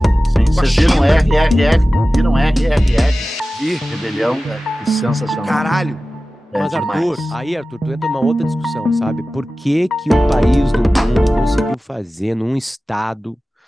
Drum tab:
HH |x-x-x---x--x--x-|x---x---x-xx----|----------------|----------------|
CP |--------x-------|----------------|----------------|----------------|
SD |--------o-------|--------o---o---|----------------|----------------|
BD |o--o---o--o-----|o---------o-o---|----------------|----------------|

HH |----------------|----------------|x-x-x---x--x--x-|
CP |----------------|----------------|--------x-------|
SD |----------------|----------------|------r-o-----r-|
BD |----------------|----------------|o--o---o--o-----|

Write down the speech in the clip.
Sim, vocês viram RRR? Viram RRR? Vi. Rebelião, é, que sensacional. Do caralho. É Mas, demais. Arthur, aí, Arthur, tu entra uma outra discussão, sabe? Por que, que um país do mundo conseguiu fazer num estado